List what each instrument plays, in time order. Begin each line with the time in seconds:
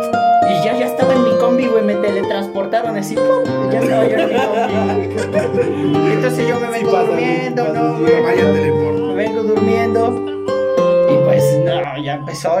Already playing: steel-string acoustic guitar A#3 A#4 D#5
0.13 steel-string acoustic guitar F5
0.42 steel-string acoustic guitar D#5, muted steel-string acoustic guitar stroke
0.72 steel-string acoustic guitar A#4
1.01 steel-string acoustic guitar F3 C5
1.09 steel-string acoustic guitar D5
1.15 steel-string acoustic guitar C5
1.32 steel-string acoustic guitar D5
1.62 steel-string acoustic guitar C5, muted steel-string acoustic guitar stroke
1.93 steel-string acoustic guitar F4
2.08 steel-string acoustic guitar A#4
2.23 steel-string acoustic guitar A4
2.55 steel-string acoustic guitar F4
2.85 steel-string acoustic guitar D#3
3.16 steel-string acoustic guitar D3 C5
3.45 steel-string acoustic guitar C3 C4 G4 C5
3.80 steel-string acoustic guitar G4
4.10 muted steel-string acoustic guitar stroke
4.38 steel-string acoustic guitar A4
4.69 steel-string acoustic guitar G2 G4
5.33 steel-string acoustic guitar C3
5.62 steel-string acoustic guitar D3
5.94 steel-string acoustic guitar D#3 G4
6.40 steel-string acoustic guitar A#4
6.54 steel-string acoustic guitar A#4, muted steel-string acoustic guitar stroke
6.84 steel-string acoustic guitar G4
7.16 steel-string acoustic guitar D#3
7.75 steel-string acoustic guitar D#3
8.06 steel-string acoustic guitar F3 A#4
8.36 steel-string acoustic guitar G2 D4 G4 A#4
8.97 muted steel-string acoustic guitar stroke
9.26 steel-string acoustic guitar A4
9.56 steel-string acoustic guitar G2 G4
10.17 muted steel-string acoustic guitar stroke
10.48 steel-string acoustic guitar C5
10.77 steel-string acoustic guitar F3 C5
11.08 steel-string acoustic guitar A4
11.37 steel-string acoustic guitar A4, muted steel-string acoustic guitar stroke
11.67 steel-string acoustic guitar F4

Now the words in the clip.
Y ya, ya estaba en mi combi, güey, me teletransportaron así, ¡pum! Ya estaba yo en mi combi. Entonces yo me vengo pasa, güey, durmiendo, sí pasa, ¿no, sí, güey? Vaya. Me vengo durmiendo. Y pues, no, ya empezó.